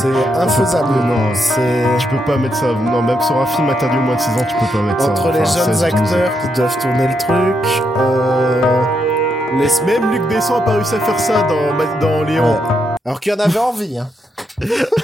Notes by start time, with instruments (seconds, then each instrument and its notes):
Already playing: tanpura D#2 A#2 D#3, santur F4 G4 A#4
0.15 santur F4, tabla na
0.24 tanpura A#2
0.48 santur D#4, tabla na, tabla ge
0.82 tanpura D#3, santur D4
1.16 tabla tin, tabla ge
1.46 tanpura D#3, santur D#4
1.50 tabla na
1.68 tabla ke
1.84 santur D#4, tabla na, tabla ge
2.08 tanpura D#2
2.17 santur D4, tabla te
2.36 tabla ge
2.52 santur D#4, tabla te
2.70 tanpura A#2, tabla te
2.86 santur F4, tabla ke
3.04 tabla te
3.20 santur D#4, tabla na
3.32 tanpura D#3
3.53 santur D4, tabla na
3.60 santur D4
3.68 santur D4
3.74 santur D4
3.83 santur D4
3.90 santur D4, tabla na
3.95 tanpura D#3, santur D4
4.06 santur D4
4.14 santur F4
4.20 santur D#4
4.54 tanpura D#2, santur F4, tabla te
4.75 tabla te
4.89 santur G4, tabla ke
5.08 tabla te
5.19 tanpura A#2
5.24 tabla tin
5.60 tabla na
5.79 tanpura D#3
5.92 santur D#4, tabla tin, tabla ge
6.27 tabla na
6.43 tanpura D#3, tabla ke
6.61 santur F4, tabla te
6.77 tabla te
6.95 tabla ke
7.04 tanpura D#2
7.13 tabla te
7.29 santur G4, tabla na, tabla ge
7.63 tanpura A#2, santur A#4, tabla ge
7.95 santur G4, tabla na, tabla ge
8.27 tanpura D#3, santur G4, tabla te
8.63 santur A#4, tabla na, tabla ge
8.73 santur A#4
8.80 santur A#4
8.88 tanpura D#3, santur A#4
8.94 santur A#4
9.01 santur A#4
9.09 santur A#4
9.18 santur A#4
9.24 santur A#4
9.31 santur A#4, tabla te
9.40 santur A#4
9.48 tanpura D#2, santur A#4, tabla te
9.64 tabla ke
9.81 tabla te
9.98 tabla te
10.02 santur G4
10.12 tanpura A#2, tabla te
10.32 santur F4, tabla ke
10.49 tabla te
10.66 santur G4, tabla tin, tabla ge
10.74 tanpura D#3
11.02 santur F4, tabla na
11.19 tabla ke
11.35 tanpura D#3, santur D#4, tabla na, tabla ge
11.70 santur D4
11.96 tanpura D#2
12.02 tabla tin, tabla ge
12.36 santur D#4, tabla na
12.53 tabla ke
12.58 tanpura A#2
12.63 santur F4
12.70 santur D#4, tabla na, tabla ge